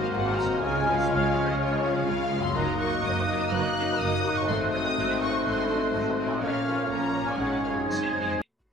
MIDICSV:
0, 0, Header, 1, 12, 480
1, 0, Start_track
1, 0, Key_signature, -5, "major"
1, 0, Tempo, 482703
1, 626, Time_signature, 4, 2, 24, 8
1, 7349, Tempo, 509338
1, 8316, End_track
2, 0, Start_track
2, 0, Title_t, "Flute section"
2, 0, Program_c, 0, 73
2, 0, Note_on_c, 0, 89, 53
2, 2250, Note_off_c, 0, 89, 0
2, 2535, Note_on_c, 0, 90, 53
2, 6349, Note_off_c, 0, 90, 0
2, 6384, Note_on_c, 0, 89, 43
2, 7329, Note_off_c, 0, 89, 0
2, 7337, Note_on_c, 0, 92, 43
2, 8316, Note_off_c, 0, 92, 0
2, 8316, End_track
3, 0, Start_track
3, 0, Title_t, "Violin section"
3, 0, Program_c, 1, 48
3, 26, Note_on_c, 1, 77, 60
3, 75, Note_off_c, 1, 77, 0
3, 135, Note_on_c, 1, 78, 66
3, 362, Note_on_c, 1, 82, 67
3, 376, Note_off_c, 1, 78, 0
3, 594, Note_on_c, 1, 80, 70
3, 614, Note_off_c, 1, 82, 0
3, 957, Note_on_c, 1, 77, 63
3, 962, Note_off_c, 1, 80, 0
3, 1079, Note_off_c, 1, 77, 0
3, 1091, Note_on_c, 1, 77, 66
3, 1448, Note_off_c, 1, 77, 0
3, 1459, Note_on_c, 1, 75, 64
3, 1576, Note_on_c, 1, 73, 69
3, 1580, Note_off_c, 1, 75, 0
3, 2047, Note_off_c, 1, 73, 0
3, 2062, Note_on_c, 1, 77, 72
3, 2414, Note_off_c, 1, 77, 0
3, 2415, Note_on_c, 1, 84, 65
3, 2537, Note_off_c, 1, 84, 0
3, 2548, Note_on_c, 1, 82, 65
3, 2784, Note_off_c, 1, 82, 0
3, 2784, Note_on_c, 1, 85, 65
3, 3017, Note_off_c, 1, 85, 0
3, 3017, Note_on_c, 1, 87, 59
3, 3498, Note_off_c, 1, 87, 0
3, 3499, Note_on_c, 1, 90, 72
3, 3975, Note_on_c, 1, 87, 74
3, 3979, Note_off_c, 1, 90, 0
3, 4339, Note_off_c, 1, 87, 0
3, 4342, Note_on_c, 1, 85, 65
3, 4456, Note_on_c, 1, 84, 71
3, 4463, Note_off_c, 1, 85, 0
3, 4535, Note_off_c, 1, 84, 0
3, 4695, Note_on_c, 1, 87, 64
3, 5172, Note_off_c, 1, 87, 0
3, 5185, Note_on_c, 1, 85, 65
3, 5419, Note_on_c, 1, 84, 60
3, 5422, Note_off_c, 1, 85, 0
3, 5896, Note_off_c, 1, 84, 0
3, 6376, Note_on_c, 1, 77, 62
3, 6829, Note_off_c, 1, 77, 0
3, 6866, Note_on_c, 1, 82, 62
3, 7228, Note_off_c, 1, 82, 0
3, 7230, Note_on_c, 1, 80, 56
3, 7347, Note_on_c, 1, 78, 55
3, 7352, Note_off_c, 1, 80, 0
3, 7582, Note_off_c, 1, 78, 0
3, 7583, Note_on_c, 1, 77, 49
3, 7659, Note_off_c, 1, 77, 0
3, 7817, Note_on_c, 1, 75, 49
3, 8178, Note_off_c, 1, 75, 0
3, 8193, Note_on_c, 1, 75, 44
3, 8242, Note_off_c, 1, 75, 0
3, 8316, End_track
4, 0, Start_track
4, 0, Title_t, "Oboe"
4, 0, Program_c, 2, 68
4, 0, Note_on_c, 2, 72, 51
4, 602, Note_off_c, 2, 72, 0
4, 608, Note_on_c, 2, 73, 53
4, 2223, Note_off_c, 2, 73, 0
4, 2534, Note_on_c, 2, 75, 52
4, 4420, Note_off_c, 2, 75, 0
4, 4471, Note_on_c, 2, 72, 47
4, 6356, Note_off_c, 2, 72, 0
4, 6395, Note_on_c, 2, 73, 44
4, 7814, Note_on_c, 2, 72, 35
4, 7828, Note_off_c, 2, 73, 0
4, 8315, Note_off_c, 2, 72, 0
4, 8316, End_track
5, 0, Start_track
5, 0, Title_t, "Violin section"
5, 0, Program_c, 3, 48
5, 0, Note_on_c, 3, 70, 44
5, 0, Note_on_c, 3, 75, 44
5, 141, Note_off_c, 3, 75, 0
5, 148, Note_off_c, 3, 70, 0
5, 165, Note_on_c, 3, 68, 43
5, 169, Note_on_c, 3, 72, 46
5, 396, Note_off_c, 3, 68, 0
5, 398, Note_off_c, 3, 72, 0
5, 410, Note_on_c, 3, 75, 45
5, 416, Note_on_c, 3, 70, 46
5, 638, Note_off_c, 3, 75, 0
5, 641, Note_off_c, 3, 70, 0
5, 648, Note_on_c, 3, 65, 49
5, 649, Note_on_c, 3, 73, 49
5, 861, Note_off_c, 3, 65, 0
5, 861, Note_off_c, 3, 73, 0
5, 888, Note_on_c, 3, 68, 43
5, 889, Note_on_c, 3, 77, 43
5, 1110, Note_on_c, 3, 73, 47
5, 1116, Note_off_c, 3, 68, 0
5, 1117, Note_off_c, 3, 77, 0
5, 1119, Note_on_c, 3, 65, 48
5, 1346, Note_off_c, 3, 73, 0
5, 1348, Note_on_c, 3, 77, 42
5, 1349, Note_on_c, 3, 68, 42
5, 1351, Note_off_c, 3, 65, 0
5, 1584, Note_off_c, 3, 68, 0
5, 1584, Note_off_c, 3, 77, 0
5, 1592, Note_on_c, 3, 65, 51
5, 1601, Note_on_c, 3, 73, 52
5, 1809, Note_off_c, 3, 65, 0
5, 1814, Note_off_c, 3, 73, 0
5, 1837, Note_on_c, 3, 68, 45
5, 1840, Note_on_c, 3, 77, 46
5, 2068, Note_off_c, 3, 68, 0
5, 2069, Note_off_c, 3, 77, 0
5, 2076, Note_on_c, 3, 65, 45
5, 2077, Note_on_c, 3, 73, 48
5, 2304, Note_on_c, 3, 77, 48
5, 2306, Note_on_c, 3, 68, 47
5, 2308, Note_off_c, 3, 65, 0
5, 2308, Note_off_c, 3, 73, 0
5, 2542, Note_off_c, 3, 77, 0
5, 2543, Note_off_c, 3, 68, 0
5, 2557, Note_on_c, 3, 75, 52
5, 2558, Note_on_c, 3, 70, 54
5, 2784, Note_off_c, 3, 75, 0
5, 2785, Note_off_c, 3, 70, 0
5, 2801, Note_on_c, 3, 70, 48
5, 2805, Note_on_c, 3, 75, 42
5, 3004, Note_off_c, 3, 70, 0
5, 3005, Note_off_c, 3, 75, 0
5, 3016, Note_on_c, 3, 70, 52
5, 3017, Note_on_c, 3, 75, 52
5, 3253, Note_off_c, 3, 70, 0
5, 3253, Note_off_c, 3, 75, 0
5, 3264, Note_on_c, 3, 70, 44
5, 3272, Note_on_c, 3, 75, 40
5, 3482, Note_off_c, 3, 75, 0
5, 3489, Note_off_c, 3, 70, 0
5, 3494, Note_on_c, 3, 75, 52
5, 3501, Note_on_c, 3, 70, 51
5, 3731, Note_off_c, 3, 75, 0
5, 3735, Note_off_c, 3, 70, 0
5, 3747, Note_on_c, 3, 75, 46
5, 3752, Note_on_c, 3, 70, 46
5, 3965, Note_off_c, 3, 75, 0
5, 3969, Note_off_c, 3, 70, 0
5, 3977, Note_on_c, 3, 75, 45
5, 3981, Note_on_c, 3, 70, 47
5, 4214, Note_off_c, 3, 75, 0
5, 4217, Note_off_c, 3, 70, 0
5, 4225, Note_on_c, 3, 75, 48
5, 4227, Note_on_c, 3, 70, 44
5, 4460, Note_off_c, 3, 75, 0
5, 4461, Note_off_c, 3, 70, 0
5, 4475, Note_on_c, 3, 75, 51
5, 4481, Note_on_c, 3, 69, 49
5, 4690, Note_off_c, 3, 69, 0
5, 4693, Note_off_c, 3, 75, 0
5, 4702, Note_on_c, 3, 69, 40
5, 4705, Note_on_c, 3, 75, 42
5, 4937, Note_off_c, 3, 69, 0
5, 4939, Note_off_c, 3, 75, 0
5, 4949, Note_on_c, 3, 69, 47
5, 4951, Note_on_c, 3, 75, 46
5, 5174, Note_off_c, 3, 69, 0
5, 5182, Note_off_c, 3, 75, 0
5, 5186, Note_on_c, 3, 69, 37
5, 5194, Note_on_c, 3, 75, 40
5, 5415, Note_off_c, 3, 75, 0
5, 5418, Note_off_c, 3, 69, 0
5, 5427, Note_on_c, 3, 75, 47
5, 5430, Note_on_c, 3, 69, 46
5, 5663, Note_off_c, 3, 69, 0
5, 5664, Note_off_c, 3, 75, 0
5, 5674, Note_on_c, 3, 75, 39
5, 5675, Note_on_c, 3, 69, 41
5, 5899, Note_off_c, 3, 75, 0
5, 5900, Note_off_c, 3, 69, 0
5, 5911, Note_on_c, 3, 75, 40
5, 5912, Note_on_c, 3, 69, 44
5, 6139, Note_off_c, 3, 75, 0
5, 6147, Note_off_c, 3, 69, 0
5, 6151, Note_on_c, 3, 75, 41
5, 6158, Note_on_c, 3, 69, 41
5, 6377, Note_on_c, 3, 65, 46
5, 6383, Note_on_c, 3, 73, 49
5, 6386, Note_off_c, 3, 75, 0
5, 6389, Note_off_c, 3, 69, 0
5, 6608, Note_off_c, 3, 73, 0
5, 6614, Note_off_c, 3, 65, 0
5, 6620, Note_on_c, 3, 73, 38
5, 6626, Note_on_c, 3, 65, 39
5, 6858, Note_off_c, 3, 65, 0
5, 6860, Note_off_c, 3, 73, 0
5, 6870, Note_on_c, 3, 65, 44
5, 6877, Note_on_c, 3, 73, 42
5, 7105, Note_off_c, 3, 65, 0
5, 7109, Note_off_c, 3, 73, 0
5, 7125, Note_on_c, 3, 65, 32
5, 7132, Note_on_c, 3, 73, 32
5, 7354, Note_off_c, 3, 65, 0
5, 7358, Note_off_c, 3, 73, 0
5, 7367, Note_on_c, 3, 65, 41
5, 7367, Note_on_c, 3, 73, 41
5, 7581, Note_off_c, 3, 65, 0
5, 7581, Note_off_c, 3, 73, 0
5, 7592, Note_on_c, 3, 65, 34
5, 7593, Note_on_c, 3, 73, 34
5, 7817, Note_on_c, 3, 68, 35
5, 7821, Note_off_c, 3, 65, 0
5, 7821, Note_on_c, 3, 72, 36
5, 7822, Note_off_c, 3, 73, 0
5, 8057, Note_off_c, 3, 68, 0
5, 8059, Note_off_c, 3, 72, 0
5, 8068, Note_on_c, 3, 68, 34
5, 8072, Note_on_c, 3, 72, 35
5, 8297, Note_off_c, 3, 68, 0
5, 8310, Note_off_c, 3, 72, 0
5, 8316, End_track
6, 0, Start_track
6, 0, Title_t, "Clarinet"
6, 0, Program_c, 4, 71
6, 0, Note_on_c, 4, 66, 53
6, 616, Note_off_c, 4, 66, 0
6, 622, Note_on_c, 4, 65, 55
6, 2231, Note_off_c, 4, 65, 0
6, 2546, Note_on_c, 4, 63, 51
6, 6392, Note_on_c, 4, 61, 46
6, 6406, Note_off_c, 4, 63, 0
6, 7817, Note_off_c, 4, 61, 0
6, 7823, Note_on_c, 4, 63, 37
6, 8302, Note_off_c, 4, 63, 0
6, 8316, End_track
7, 0, Start_track
7, 0, Title_t, "Harp"
7, 0, Program_c, 5, 46
7, 0, Note_on_c, 5, 44, 45
7, 0, Note_on_c, 5, 58, 38
7, 0, Note_on_c, 5, 60, 38
7, 0, Note_on_c, 5, 63, 38
7, 0, Note_on_c, 5, 66, 40
7, 0, Note_on_c, 5, 70, 40
7, 447, Note_on_c, 5, 49, 52
7, 495, Note_on_c, 5, 61, 40
7, 536, Note_on_c, 5, 65, 43
7, 554, Note_off_c, 5, 44, 0
7, 576, Note_off_c, 5, 60, 0
7, 577, Note_off_c, 5, 58, 0
7, 582, Note_on_c, 5, 68, 42
7, 596, Note_off_c, 5, 66, 0
7, 599, Note_off_c, 5, 63, 0
7, 621, Note_off_c, 5, 70, 0
7, 2367, Note_on_c, 5, 42, 54
7, 2414, Note_on_c, 5, 58, 43
7, 2459, Note_on_c, 5, 66, 44
7, 2469, Note_off_c, 5, 49, 0
7, 2493, Note_off_c, 5, 61, 0
7, 2501, Note_on_c, 5, 70, 43
7, 2514, Note_off_c, 5, 65, 0
7, 2537, Note_off_c, 5, 68, 0
7, 4296, Note_on_c, 5, 44, 47
7, 4338, Note_on_c, 5, 60, 40
7, 4372, Note_off_c, 5, 66, 0
7, 4384, Note_on_c, 5, 66, 40
7, 4395, Note_off_c, 5, 42, 0
7, 4419, Note_off_c, 5, 58, 0
7, 4430, Note_on_c, 5, 69, 40
7, 4462, Note_off_c, 5, 70, 0
7, 6218, Note_on_c, 5, 46, 42
7, 6260, Note_on_c, 5, 61, 37
7, 6307, Note_on_c, 5, 65, 36
7, 6327, Note_off_c, 5, 44, 0
7, 6348, Note_off_c, 5, 60, 0
7, 6354, Note_on_c, 5, 70, 35
7, 6371, Note_off_c, 5, 66, 0
7, 6394, Note_off_c, 5, 69, 0
7, 7173, Note_on_c, 5, 44, 36
7, 7205, Note_off_c, 5, 61, 0
7, 7263, Note_on_c, 5, 68, 32
7, 7285, Note_off_c, 5, 46, 0
7, 7305, Note_on_c, 5, 73, 29
7, 7352, Note_off_c, 5, 70, 0
7, 7647, Note_on_c, 5, 42, 33
7, 7691, Note_on_c, 5, 63, 28
7, 7723, Note_off_c, 5, 68, 0
7, 7734, Note_on_c, 5, 68, 28
7, 7757, Note_off_c, 5, 44, 0
7, 7775, Note_on_c, 5, 72, 29
7, 7802, Note_off_c, 5, 65, 0
7, 7819, Note_off_c, 5, 73, 0
7, 8143, Note_on_c, 5, 41, 35
7, 8188, Note_on_c, 5, 61, 27
7, 8219, Note_off_c, 5, 68, 0
7, 8230, Note_on_c, 5, 68, 29
7, 8243, Note_off_c, 5, 42, 0
7, 8266, Note_off_c, 5, 63, 0
7, 8270, Note_on_c, 5, 73, 29
7, 8308, Note_off_c, 5, 72, 0
7, 8316, Note_off_c, 5, 41, 0
7, 8316, Note_off_c, 5, 61, 0
7, 8316, Note_off_c, 5, 68, 0
7, 8316, Note_off_c, 5, 73, 0
7, 8316, End_track
8, 0, Start_track
8, 0, Title_t, "French horn section"
8, 0, Program_c, 6, 60
8, 0, Note_on_c, 6, 60, 54
8, 0, Note_on_c, 6, 66, 52
8, 609, Note_off_c, 6, 66, 0
8, 625, Note_on_c, 6, 61, 55
8, 625, Note_on_c, 6, 65, 53
8, 629, Note_off_c, 6, 60, 0
8, 2369, Note_off_c, 6, 61, 0
8, 2369, Note_off_c, 6, 65, 0
8, 2538, Note_on_c, 6, 63, 51
8, 2541, Note_on_c, 6, 58, 48
8, 2985, Note_off_c, 6, 63, 0
8, 2986, Note_off_c, 6, 58, 0
8, 3029, Note_on_c, 6, 58, 57
8, 3036, Note_on_c, 6, 63, 50
8, 3495, Note_off_c, 6, 58, 0
8, 3498, Note_off_c, 6, 63, 0
8, 3522, Note_on_c, 6, 63, 56
8, 3526, Note_on_c, 6, 58, 52
8, 3970, Note_off_c, 6, 58, 0
8, 3973, Note_off_c, 6, 63, 0
8, 3982, Note_on_c, 6, 58, 50
8, 3985, Note_on_c, 6, 63, 51
8, 4454, Note_off_c, 6, 58, 0
8, 4456, Note_off_c, 6, 63, 0
8, 4475, Note_on_c, 6, 60, 49
8, 4477, Note_on_c, 6, 57, 46
8, 5416, Note_off_c, 6, 57, 0
8, 5422, Note_off_c, 6, 60, 0
8, 5433, Note_on_c, 6, 57, 51
8, 5434, Note_on_c, 6, 60, 51
8, 6374, Note_off_c, 6, 57, 0
8, 6375, Note_off_c, 6, 60, 0
8, 6381, Note_on_c, 6, 58, 45
8, 6390, Note_on_c, 6, 61, 42
8, 6865, Note_off_c, 6, 58, 0
8, 6870, Note_off_c, 6, 61, 0
8, 6885, Note_on_c, 6, 58, 40
8, 6886, Note_on_c, 6, 61, 45
8, 7347, Note_off_c, 6, 61, 0
8, 7349, Note_off_c, 6, 58, 0
8, 7356, Note_on_c, 6, 56, 41
8, 7358, Note_on_c, 6, 61, 41
8, 7806, Note_off_c, 6, 56, 0
8, 7816, Note_off_c, 6, 61, 0
8, 7818, Note_on_c, 6, 56, 36
8, 7818, Note_on_c, 6, 60, 39
8, 8283, Note_off_c, 6, 56, 0
8, 8309, Note_off_c, 6, 60, 0
8, 8316, End_track
9, 0, Start_track
9, 0, Title_t, "Viola section"
9, 0, Program_c, 7, 48
9, 0, Note_on_c, 7, 54, 44
9, 0, Note_on_c, 7, 66, 46
9, 146, Note_off_c, 7, 54, 0
9, 147, Note_on_c, 7, 53, 44
9, 147, Note_on_c, 7, 65, 44
9, 149, Note_off_c, 7, 66, 0
9, 378, Note_on_c, 7, 54, 46
9, 379, Note_on_c, 7, 66, 43
9, 387, Note_off_c, 7, 53, 0
9, 387, Note_off_c, 7, 65, 0
9, 621, Note_on_c, 7, 56, 50
9, 622, Note_off_c, 7, 54, 0
9, 622, Note_off_c, 7, 66, 0
9, 623, Note_on_c, 7, 65, 48
9, 846, Note_off_c, 7, 56, 0
9, 848, Note_off_c, 7, 65, 0
9, 852, Note_on_c, 7, 53, 46
9, 855, Note_on_c, 7, 61, 43
9, 1095, Note_on_c, 7, 56, 49
9, 1098, Note_on_c, 7, 65, 47
9, 1099, Note_off_c, 7, 53, 0
9, 1100, Note_off_c, 7, 61, 0
9, 1337, Note_on_c, 7, 61, 45
9, 1338, Note_on_c, 7, 53, 47
9, 1339, Note_off_c, 7, 56, 0
9, 1340, Note_off_c, 7, 65, 0
9, 1571, Note_on_c, 7, 56, 49
9, 1574, Note_on_c, 7, 65, 50
9, 1578, Note_off_c, 7, 61, 0
9, 1579, Note_off_c, 7, 53, 0
9, 1798, Note_off_c, 7, 56, 0
9, 1799, Note_off_c, 7, 65, 0
9, 1815, Note_on_c, 7, 61, 46
9, 1817, Note_on_c, 7, 53, 48
9, 2051, Note_on_c, 7, 56, 47
9, 2052, Note_on_c, 7, 65, 47
9, 2057, Note_off_c, 7, 61, 0
9, 2058, Note_off_c, 7, 53, 0
9, 2295, Note_off_c, 7, 56, 0
9, 2295, Note_off_c, 7, 65, 0
9, 2295, Note_on_c, 7, 53, 46
9, 2299, Note_on_c, 7, 61, 49
9, 2538, Note_off_c, 7, 53, 0
9, 2540, Note_off_c, 7, 61, 0
9, 2544, Note_on_c, 7, 63, 52
9, 2545, Note_on_c, 7, 54, 54
9, 2766, Note_off_c, 7, 54, 0
9, 2766, Note_off_c, 7, 63, 0
9, 2777, Note_on_c, 7, 54, 49
9, 2777, Note_on_c, 7, 63, 44
9, 3001, Note_off_c, 7, 63, 0
9, 3004, Note_off_c, 7, 54, 0
9, 3013, Note_on_c, 7, 63, 52
9, 3016, Note_on_c, 7, 54, 47
9, 3244, Note_off_c, 7, 63, 0
9, 3246, Note_off_c, 7, 54, 0
9, 3256, Note_on_c, 7, 63, 44
9, 3258, Note_on_c, 7, 54, 47
9, 3484, Note_off_c, 7, 54, 0
9, 3484, Note_off_c, 7, 63, 0
9, 3496, Note_on_c, 7, 54, 50
9, 3496, Note_on_c, 7, 63, 50
9, 3732, Note_off_c, 7, 63, 0
9, 3733, Note_off_c, 7, 54, 0
9, 3747, Note_on_c, 7, 54, 46
9, 3748, Note_on_c, 7, 63, 46
9, 3973, Note_off_c, 7, 63, 0
9, 3979, Note_off_c, 7, 54, 0
9, 3985, Note_on_c, 7, 63, 46
9, 3990, Note_on_c, 7, 54, 49
9, 4219, Note_off_c, 7, 63, 0
9, 4221, Note_off_c, 7, 54, 0
9, 4232, Note_on_c, 7, 63, 47
9, 4234, Note_on_c, 7, 54, 45
9, 4445, Note_off_c, 7, 54, 0
9, 4457, Note_on_c, 7, 54, 50
9, 4459, Note_on_c, 7, 60, 48
9, 4463, Note_off_c, 7, 63, 0
9, 4690, Note_off_c, 7, 60, 0
9, 4697, Note_off_c, 7, 54, 0
9, 4702, Note_on_c, 7, 60, 42
9, 4709, Note_on_c, 7, 54, 43
9, 4932, Note_off_c, 7, 60, 0
9, 4936, Note_off_c, 7, 54, 0
9, 4944, Note_on_c, 7, 60, 47
9, 4948, Note_on_c, 7, 54, 47
9, 5174, Note_off_c, 7, 60, 0
9, 5175, Note_off_c, 7, 54, 0
9, 5186, Note_on_c, 7, 60, 43
9, 5187, Note_on_c, 7, 54, 46
9, 5412, Note_off_c, 7, 54, 0
9, 5414, Note_off_c, 7, 60, 0
9, 5424, Note_on_c, 7, 54, 48
9, 5426, Note_on_c, 7, 60, 49
9, 5641, Note_off_c, 7, 60, 0
9, 5649, Note_off_c, 7, 54, 0
9, 5652, Note_on_c, 7, 60, 43
9, 5661, Note_on_c, 7, 54, 42
9, 5889, Note_off_c, 7, 60, 0
9, 5893, Note_off_c, 7, 54, 0
9, 5901, Note_on_c, 7, 60, 44
9, 5905, Note_on_c, 7, 54, 42
9, 6132, Note_off_c, 7, 60, 0
9, 6133, Note_off_c, 7, 54, 0
9, 6144, Note_on_c, 7, 60, 44
9, 6145, Note_on_c, 7, 54, 41
9, 6382, Note_off_c, 7, 60, 0
9, 6383, Note_off_c, 7, 54, 0
9, 6397, Note_on_c, 7, 53, 43
9, 6398, Note_on_c, 7, 61, 43
9, 6619, Note_off_c, 7, 61, 0
9, 6620, Note_off_c, 7, 53, 0
9, 6631, Note_on_c, 7, 61, 42
9, 6632, Note_on_c, 7, 53, 38
9, 6854, Note_off_c, 7, 61, 0
9, 6855, Note_off_c, 7, 53, 0
9, 6866, Note_on_c, 7, 61, 39
9, 6867, Note_on_c, 7, 53, 42
9, 7087, Note_off_c, 7, 53, 0
9, 7090, Note_off_c, 7, 61, 0
9, 7099, Note_on_c, 7, 53, 36
9, 7102, Note_on_c, 7, 61, 37
9, 7334, Note_off_c, 7, 61, 0
9, 7341, Note_off_c, 7, 53, 0
9, 7346, Note_on_c, 7, 61, 37
9, 7347, Note_on_c, 7, 56, 38
9, 7549, Note_off_c, 7, 61, 0
9, 7553, Note_off_c, 7, 56, 0
9, 7560, Note_on_c, 7, 61, 37
9, 7564, Note_on_c, 7, 56, 37
9, 7800, Note_off_c, 7, 56, 0
9, 7805, Note_off_c, 7, 61, 0
9, 7812, Note_on_c, 7, 56, 34
9, 7812, Note_on_c, 7, 63, 32
9, 8047, Note_off_c, 7, 63, 0
9, 8048, Note_off_c, 7, 56, 0
9, 8059, Note_on_c, 7, 63, 32
9, 8060, Note_on_c, 7, 56, 33
9, 8291, Note_off_c, 7, 56, 0
9, 8303, Note_off_c, 7, 63, 0
9, 8316, End_track
10, 0, Start_track
10, 0, Title_t, "Bassoon"
10, 0, Program_c, 8, 70
10, 0, Note_on_c, 8, 58, 53
10, 625, Note_on_c, 8, 56, 57
10, 640, Note_off_c, 8, 58, 0
10, 2265, Note_off_c, 8, 56, 0
10, 2539, Note_on_c, 8, 58, 59
10, 4455, Note_on_c, 8, 57, 55
10, 4470, Note_off_c, 8, 58, 0
10, 6385, Note_on_c, 8, 58, 45
10, 6400, Note_off_c, 8, 57, 0
10, 7344, Note_off_c, 8, 58, 0
10, 7350, Note_on_c, 8, 56, 46
10, 8316, Note_off_c, 8, 56, 0
10, 8316, End_track
11, 0, Start_track
11, 0, Title_t, "Cello section"
11, 0, Program_c, 10, 48
11, 134, Note_on_c, 10, 44, 55
11, 563, Note_off_c, 10, 44, 0
11, 614, Note_on_c, 10, 49, 60
11, 1043, Note_off_c, 10, 49, 0
11, 1097, Note_on_c, 10, 49, 55
11, 1522, Note_off_c, 10, 49, 0
11, 1572, Note_on_c, 10, 49, 58
11, 1998, Note_off_c, 10, 49, 0
11, 2054, Note_on_c, 10, 49, 54
11, 2480, Note_off_c, 10, 49, 0
11, 2537, Note_on_c, 10, 42, 66
11, 2940, Note_off_c, 10, 42, 0
11, 3015, Note_on_c, 10, 42, 58
11, 3418, Note_off_c, 10, 42, 0
11, 3499, Note_on_c, 10, 42, 62
11, 3901, Note_off_c, 10, 42, 0
11, 3986, Note_on_c, 10, 42, 55
11, 4387, Note_off_c, 10, 42, 0
11, 4466, Note_on_c, 10, 44, 66
11, 4869, Note_off_c, 10, 44, 0
11, 4948, Note_on_c, 10, 44, 59
11, 5351, Note_off_c, 10, 44, 0
11, 5429, Note_on_c, 10, 44, 55
11, 5832, Note_off_c, 10, 44, 0
11, 5912, Note_on_c, 10, 44, 55
11, 6313, Note_off_c, 10, 44, 0
11, 6387, Note_on_c, 10, 46, 57
11, 6790, Note_off_c, 10, 46, 0
11, 6864, Note_on_c, 10, 46, 51
11, 7270, Note_off_c, 10, 46, 0
11, 7341, Note_on_c, 10, 44, 48
11, 7739, Note_off_c, 10, 44, 0
11, 7816, Note_on_c, 10, 42, 46
11, 8227, Note_off_c, 10, 42, 0
11, 8316, End_track
12, 0, Start_track
12, 0, Title_t, "Double bass section"
12, 0, Program_c, 11, 48
12, 146, Note_on_c, 11, 32, 53
12, 569, Note_off_c, 11, 32, 0
12, 620, Note_on_c, 11, 37, 58
12, 1046, Note_off_c, 11, 37, 0
12, 1102, Note_on_c, 11, 37, 60
12, 1524, Note_off_c, 11, 37, 0
12, 1574, Note_on_c, 11, 37, 61
12, 1999, Note_off_c, 11, 37, 0
12, 2060, Note_on_c, 11, 37, 61
12, 2484, Note_off_c, 11, 37, 0
12, 2544, Note_on_c, 11, 30, 64
12, 2943, Note_off_c, 11, 30, 0
12, 3029, Note_on_c, 11, 30, 65
12, 3426, Note_off_c, 11, 30, 0
12, 3505, Note_on_c, 11, 30, 59
12, 3904, Note_off_c, 11, 30, 0
12, 3985, Note_on_c, 11, 30, 62
12, 4387, Note_off_c, 11, 30, 0
12, 4469, Note_on_c, 11, 32, 63
12, 4871, Note_off_c, 11, 32, 0
12, 4949, Note_on_c, 11, 32, 59
12, 5351, Note_off_c, 11, 32, 0
12, 5432, Note_on_c, 11, 32, 56
12, 5834, Note_off_c, 11, 32, 0
12, 5914, Note_on_c, 11, 32, 51
12, 6315, Note_off_c, 11, 32, 0
12, 6391, Note_on_c, 11, 34, 56
12, 6792, Note_off_c, 11, 34, 0
12, 6875, Note_on_c, 11, 34, 50
12, 7276, Note_off_c, 11, 34, 0
12, 7355, Note_on_c, 11, 32, 49
12, 7746, Note_off_c, 11, 32, 0
12, 7825, Note_on_c, 11, 30, 42
12, 8232, Note_off_c, 11, 30, 0
12, 8316, End_track
0, 0, End_of_file